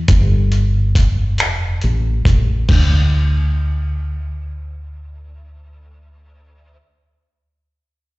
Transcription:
0, 0, Header, 1, 3, 480
1, 0, Start_track
1, 0, Tempo, 869565
1, 45, Time_signature, 6, 3, 24, 8
1, 4516, End_track
2, 0, Start_track
2, 0, Title_t, "Fretless electric bass"
2, 0, Program_c, 0, 35
2, 49, Note_on_c, 0, 31, 80
2, 771, Note_off_c, 0, 31, 0
2, 771, Note_on_c, 0, 29, 65
2, 986, Note_off_c, 0, 29, 0
2, 1013, Note_on_c, 0, 33, 61
2, 1227, Note_off_c, 0, 33, 0
2, 1244, Note_on_c, 0, 33, 59
2, 1462, Note_off_c, 0, 33, 0
2, 1486, Note_on_c, 0, 38, 69
2, 3731, Note_off_c, 0, 38, 0
2, 4516, End_track
3, 0, Start_track
3, 0, Title_t, "Drums"
3, 45, Note_on_c, 9, 42, 65
3, 46, Note_on_c, 9, 36, 92
3, 100, Note_off_c, 9, 42, 0
3, 101, Note_off_c, 9, 36, 0
3, 285, Note_on_c, 9, 42, 37
3, 340, Note_off_c, 9, 42, 0
3, 526, Note_on_c, 9, 36, 60
3, 530, Note_on_c, 9, 42, 52
3, 581, Note_off_c, 9, 36, 0
3, 585, Note_off_c, 9, 42, 0
3, 763, Note_on_c, 9, 42, 62
3, 774, Note_on_c, 9, 26, 90
3, 818, Note_off_c, 9, 42, 0
3, 829, Note_off_c, 9, 26, 0
3, 1001, Note_on_c, 9, 42, 34
3, 1057, Note_off_c, 9, 42, 0
3, 1244, Note_on_c, 9, 36, 71
3, 1250, Note_on_c, 9, 42, 64
3, 1299, Note_off_c, 9, 36, 0
3, 1306, Note_off_c, 9, 42, 0
3, 1483, Note_on_c, 9, 49, 68
3, 1484, Note_on_c, 9, 36, 76
3, 1538, Note_off_c, 9, 49, 0
3, 1539, Note_off_c, 9, 36, 0
3, 4516, End_track
0, 0, End_of_file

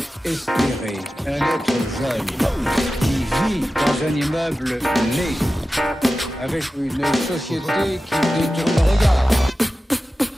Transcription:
0, 0, Header, 1, 4, 480
1, 0, Start_track
1, 0, Key_signature, -3, "minor"
1, 0, Tempo, 545455
1, 42, Time_signature, 4, 2, 24, 8
1, 8359, End_track
2, 0, Start_track
2, 0, Title_t, "Clav"
2, 0, Program_c, 0, 7
2, 420, Note_on_c, 0, 60, 80
2, 420, Note_on_c, 0, 70, 85
2, 421, Note_on_c, 0, 63, 73
2, 421, Note_on_c, 0, 65, 72
2, 576, Note_off_c, 0, 60, 0
2, 576, Note_off_c, 0, 63, 0
2, 576, Note_off_c, 0, 65, 0
2, 576, Note_off_c, 0, 70, 0
2, 1239, Note_on_c, 0, 70, 100
2, 1240, Note_on_c, 0, 60, 89
2, 1240, Note_on_c, 0, 63, 83
2, 1241, Note_on_c, 0, 65, 82
2, 1367, Note_off_c, 0, 70, 0
2, 1368, Note_off_c, 0, 60, 0
2, 1368, Note_off_c, 0, 63, 0
2, 1368, Note_off_c, 0, 65, 0
2, 2341, Note_on_c, 0, 60, 68
2, 2341, Note_on_c, 0, 65, 62
2, 2342, Note_on_c, 0, 63, 60
2, 2342, Note_on_c, 0, 70, 78
2, 2427, Note_off_c, 0, 60, 0
2, 2427, Note_off_c, 0, 63, 0
2, 2427, Note_off_c, 0, 65, 0
2, 2427, Note_off_c, 0, 70, 0
2, 2918, Note_on_c, 0, 60, 85
2, 2918, Note_on_c, 0, 63, 81
2, 2918, Note_on_c, 0, 65, 80
2, 2919, Note_on_c, 0, 70, 92
2, 3047, Note_off_c, 0, 60, 0
2, 3047, Note_off_c, 0, 63, 0
2, 3047, Note_off_c, 0, 65, 0
2, 3047, Note_off_c, 0, 70, 0
2, 3306, Note_on_c, 0, 65, 77
2, 3306, Note_on_c, 0, 70, 89
2, 3307, Note_on_c, 0, 60, 83
2, 3307, Note_on_c, 0, 63, 72
2, 3459, Note_off_c, 0, 60, 0
2, 3459, Note_off_c, 0, 63, 0
2, 3459, Note_off_c, 0, 65, 0
2, 3459, Note_off_c, 0, 70, 0
2, 4266, Note_on_c, 0, 62, 83
2, 4266, Note_on_c, 0, 67, 76
2, 4266, Note_on_c, 0, 70, 94
2, 4267, Note_on_c, 0, 63, 80
2, 4419, Note_off_c, 0, 62, 0
2, 4419, Note_off_c, 0, 63, 0
2, 4419, Note_off_c, 0, 67, 0
2, 4419, Note_off_c, 0, 70, 0
2, 5079, Note_on_c, 0, 62, 96
2, 5080, Note_on_c, 0, 63, 87
2, 5080, Note_on_c, 0, 67, 84
2, 5080, Note_on_c, 0, 70, 103
2, 5207, Note_off_c, 0, 62, 0
2, 5208, Note_off_c, 0, 63, 0
2, 5208, Note_off_c, 0, 67, 0
2, 5208, Note_off_c, 0, 70, 0
2, 6184, Note_on_c, 0, 67, 64
2, 6185, Note_on_c, 0, 62, 73
2, 6185, Note_on_c, 0, 63, 66
2, 6185, Note_on_c, 0, 70, 79
2, 6269, Note_off_c, 0, 62, 0
2, 6269, Note_off_c, 0, 63, 0
2, 6269, Note_off_c, 0, 67, 0
2, 6269, Note_off_c, 0, 70, 0
2, 6762, Note_on_c, 0, 62, 89
2, 6762, Note_on_c, 0, 63, 80
2, 6763, Note_on_c, 0, 67, 84
2, 6763, Note_on_c, 0, 70, 94
2, 6889, Note_off_c, 0, 62, 0
2, 6889, Note_off_c, 0, 63, 0
2, 6889, Note_off_c, 0, 67, 0
2, 6889, Note_off_c, 0, 70, 0
2, 7144, Note_on_c, 0, 67, 73
2, 7145, Note_on_c, 0, 62, 82
2, 7145, Note_on_c, 0, 63, 72
2, 7145, Note_on_c, 0, 70, 85
2, 7709, Note_off_c, 0, 63, 0
2, 7709, Note_off_c, 0, 67, 0
2, 7709, Note_off_c, 0, 70, 0
2, 7710, Note_off_c, 0, 62, 0
2, 8359, End_track
3, 0, Start_track
3, 0, Title_t, "Wobble bass"
3, 0, Program_c, 1, 39
3, 7719, Note_on_c, 1, 32, 98
3, 7945, Note_off_c, 1, 32, 0
3, 7961, Note_on_c, 1, 36, 98
3, 8324, Note_off_c, 1, 36, 0
3, 8359, End_track
4, 0, Start_track
4, 0, Title_t, "Drums"
4, 522, Note_on_c, 9, 38, 107
4, 610, Note_off_c, 9, 38, 0
4, 1480, Note_on_c, 9, 38, 112
4, 1568, Note_off_c, 9, 38, 0
4, 2443, Note_on_c, 9, 38, 114
4, 2531, Note_off_c, 9, 38, 0
4, 3403, Note_on_c, 9, 38, 115
4, 3491, Note_off_c, 9, 38, 0
4, 4362, Note_on_c, 9, 38, 120
4, 4450, Note_off_c, 9, 38, 0
4, 5322, Note_on_c, 9, 38, 119
4, 5410, Note_off_c, 9, 38, 0
4, 6280, Note_on_c, 9, 38, 121
4, 6368, Note_off_c, 9, 38, 0
4, 7241, Note_on_c, 9, 38, 113
4, 7241, Note_on_c, 9, 48, 57
4, 7329, Note_off_c, 9, 38, 0
4, 7329, Note_off_c, 9, 48, 0
4, 7389, Note_on_c, 9, 48, 58
4, 7477, Note_off_c, 9, 48, 0
4, 7628, Note_on_c, 9, 38, 80
4, 7716, Note_off_c, 9, 38, 0
4, 7720, Note_on_c, 9, 36, 108
4, 7723, Note_on_c, 9, 42, 78
4, 7723, Note_on_c, 9, 49, 92
4, 7808, Note_off_c, 9, 36, 0
4, 7811, Note_off_c, 9, 42, 0
4, 7811, Note_off_c, 9, 49, 0
4, 7961, Note_on_c, 9, 36, 101
4, 8049, Note_off_c, 9, 36, 0
4, 8204, Note_on_c, 9, 38, 116
4, 8204, Note_on_c, 9, 42, 79
4, 8292, Note_off_c, 9, 38, 0
4, 8292, Note_off_c, 9, 42, 0
4, 8359, End_track
0, 0, End_of_file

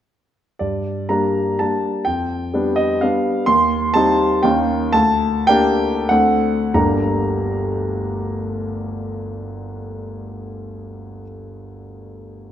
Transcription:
0, 0, Header, 1, 2, 480
1, 0, Start_track
1, 0, Key_signature, -2, "minor"
1, 0, Tempo, 497100
1, 594, Time_signature, 3, 2, 24, 8
1, 1554, Tempo, 472441
1, 4434, Tempo, 529568
1, 5394, Tempo, 598802
1, 5874, Tempo, 630252
1, 8754, Tempo, 598205
1, 10869, End_track
2, 0, Start_track
2, 0, Title_t, "Grand piano"
2, 0, Program_c, 0, 0
2, 573, Note_on_c, 0, 74, 57
2, 585, Note_on_c, 0, 43, 38
2, 777, Control_c, 0, 64, 127
2, 1052, Note_on_c, 0, 82, 63
2, 1058, Note_off_c, 0, 43, 0
2, 1058, Note_on_c, 0, 55, 40
2, 1066, Note_off_c, 0, 74, 0
2, 1066, Note_on_c, 0, 62, 39
2, 1070, Note_on_c, 0, 58, 37
2, 1506, Note_off_c, 0, 55, 0
2, 1511, Note_off_c, 0, 62, 0
2, 1513, Note_off_c, 0, 58, 0
2, 1536, Note_on_c, 0, 81, 65
2, 1542, Note_off_c, 0, 82, 0
2, 1547, Note_on_c, 0, 55, 30
2, 1552, Note_on_c, 0, 62, 35
2, 1555, Note_on_c, 0, 58, 31
2, 1563, Control_c, 0, 64, 0
2, 1976, Note_off_c, 0, 55, 0
2, 1979, Note_off_c, 0, 62, 0
2, 1980, Note_off_c, 0, 58, 0
2, 1998, Note_on_c, 0, 79, 73
2, 2011, Note_off_c, 0, 81, 0
2, 2017, Note_on_c, 0, 41, 42
2, 2188, Control_c, 0, 64, 127
2, 2495, Note_off_c, 0, 41, 0
2, 2496, Note_on_c, 0, 55, 42
2, 2501, Note_on_c, 0, 59, 43
2, 2506, Note_on_c, 0, 62, 45
2, 2721, Note_on_c, 0, 75, 76
2, 2753, Note_off_c, 0, 79, 0
2, 2954, Note_off_c, 0, 55, 0
2, 2956, Note_off_c, 0, 59, 0
2, 2958, Note_off_c, 0, 62, 0
2, 2979, Note_on_c, 0, 77, 63
2, 2981, Note_off_c, 0, 75, 0
2, 2992, Note_on_c, 0, 55, 37
2, 2996, Note_on_c, 0, 59, 37
2, 2997, Note_on_c, 0, 62, 43
2, 3010, Control_c, 0, 64, 0
2, 3416, Note_off_c, 0, 55, 0
2, 3418, Note_off_c, 0, 59, 0
2, 3419, Note_off_c, 0, 62, 0
2, 3437, Note_on_c, 0, 84, 95
2, 3448, Note_on_c, 0, 39, 57
2, 3450, Note_off_c, 0, 77, 0
2, 3637, Control_c, 0, 64, 127
2, 3917, Note_off_c, 0, 39, 0
2, 3918, Note_on_c, 0, 81, 98
2, 3926, Note_off_c, 0, 84, 0
2, 3935, Note_on_c, 0, 55, 54
2, 3937, Note_on_c, 0, 60, 50
2, 3944, Note_on_c, 0, 63, 55
2, 4392, Note_off_c, 0, 55, 0
2, 4393, Note_off_c, 0, 60, 0
2, 4396, Note_off_c, 0, 63, 0
2, 4416, Note_on_c, 0, 79, 82
2, 4424, Note_off_c, 0, 81, 0
2, 4427, Note_on_c, 0, 39, 61
2, 4427, Note_on_c, 0, 58, 47
2, 4436, Note_on_c, 0, 61, 46
2, 4438, Note_on_c, 0, 63, 41
2, 4447, Control_c, 0, 64, 0
2, 4602, Control_c, 0, 64, 127
2, 4857, Note_off_c, 0, 58, 0
2, 4862, Note_off_c, 0, 61, 0
2, 4863, Note_off_c, 0, 63, 0
2, 4870, Note_on_c, 0, 81, 98
2, 4880, Note_off_c, 0, 39, 0
2, 4883, Note_on_c, 0, 38, 65
2, 4889, Note_off_c, 0, 79, 0
2, 4904, Control_c, 0, 64, 0
2, 5067, Control_c, 0, 64, 127
2, 5364, Note_on_c, 0, 79, 110
2, 5372, Note_off_c, 0, 38, 0
2, 5380, Note_off_c, 0, 81, 0
2, 5380, Note_on_c, 0, 58, 62
2, 5383, Note_on_c, 0, 62, 62
2, 5388, Note_on_c, 0, 67, 61
2, 5836, Note_off_c, 0, 58, 0
2, 5838, Note_off_c, 0, 62, 0
2, 5840, Note_off_c, 0, 67, 0
2, 5861, Note_off_c, 0, 79, 0
2, 5864, Note_on_c, 0, 78, 84
2, 5875, Note_on_c, 0, 60, 40
2, 5880, Note_on_c, 0, 38, 57
2, 5880, Note_on_c, 0, 62, 41
2, 5884, Note_on_c, 0, 69, 43
2, 5889, Control_c, 0, 64, 0
2, 6084, Control_c, 0, 64, 127
2, 6340, Note_off_c, 0, 60, 0
2, 6342, Note_off_c, 0, 62, 0
2, 6344, Note_off_c, 0, 69, 0
2, 6352, Note_off_c, 0, 38, 0
2, 6362, Note_on_c, 0, 82, 66
2, 6363, Note_on_c, 0, 38, 46
2, 6363, Note_on_c, 0, 55, 46
2, 6364, Note_on_c, 0, 31, 53
2, 6364, Note_on_c, 0, 58, 47
2, 6365, Note_off_c, 0, 78, 0
2, 6367, Note_on_c, 0, 67, 49
2, 6369, Note_on_c, 0, 62, 45
2, 6382, Control_c, 0, 64, 0
2, 6515, Control_c, 0, 64, 127
2, 9820, Note_off_c, 0, 55, 0
2, 9820, Note_off_c, 0, 82, 0
2, 9821, Note_off_c, 0, 38, 0
2, 9821, Note_off_c, 0, 58, 0
2, 9822, Note_off_c, 0, 31, 0
2, 9825, Note_off_c, 0, 67, 0
2, 9827, Note_off_c, 0, 62, 0
2, 10869, End_track
0, 0, End_of_file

